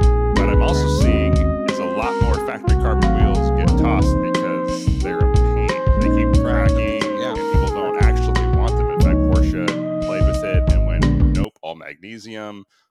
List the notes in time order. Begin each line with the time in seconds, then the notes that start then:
Already playing: A#3 C4 D#4 F4 G#4
0.01 A#1, kick, closed hi-hat
0.33 A#1 G#3 B3 D4 B4, cross-stick, closed hi-hat
0.38 F#4
0.44 G#4
0.54 A#1, kick
0.68 D2, closed hi-hat
0.98 D#2 G#3 C4, kick
1.02 C#4 D#5, closed hi-hat
1.07 F4
1.13 F#4
1.33 kick, closed hi-hat
1.55 muted fingered electric bass stroke
1.68 C5, cross-stick, closed hi-hat
2.02 A#4, muted fingered electric bass stroke, open hi-hat
2.21 C#2, kick
2.34 G#4, closed hi-hat
2.64 F4, kick
2.68 C2 F#4, closed hi-hat
2.99 G#1 F#3 A3 C4, cross-stick, closed hi-hat
3.04 F5
3.20 G#1, kick
3.35 C2 G#4, closed hi-hat
3.64 C#2 F3 A#3 C5, kick
3.68 C4 A#4, closed hi-hat
3.73 D4
3.79 D#4
3.98 B4, kick
4.02 C5, closed hi-hat
4.21 muted fingered electric bass stroke
4.34 cross-stick, closed hi-hat
4.68 muted fingered electric bass stroke, open hi-hat
4.87 C2, kick
5.00 G#4, closed hi-hat
5.21 kick
5.34 A#1, kick, closed hi-hat
5.68 C5, cross-stick, closed hi-hat
5.87 G#1, kick
5.97 G#3 A#3
6.01 A#1 C#4, closed hi-hat
6.06 D#4
6.33 C#5, kick, closed hi-hat
6.66 kick, closed hi-hat
6.88 muted fingered electric bass stroke
7.01 C5, cross-stick, closed hi-hat
7.31 A4
7.35 A#4, muted fingered electric bass stroke, open hi-hat
7.54 C2, kick
7.67 G#4, closed hi-hat
8.01 A#1 F#4, kick, closed hi-hat
8.35 cross-stick, closed hi-hat
8.53 kick
8.68 G#4, closed hi-hat
8.97 C#2 F3 A#3, kick
9.01 C3 C#5, closed hi-hat
9.06 D4
9.13 D#4
9.32 kick, closed hi-hat
9.55 muted fingered electric bass stroke
9.68 D#5, cross-stick, closed hi-hat
10.02 muted fingered electric bass stroke, open hi-hat
10.21 C2, kick
10.34 closed hi-hat
10.54 kick
10.67 G#1, kick, closed hi-hat
10.99 A#1 D3 G#3 B3, cross-stick, closed hi-hat
11.04 D4
11.20 A#1, kick
11.35 E1, closed hi-hat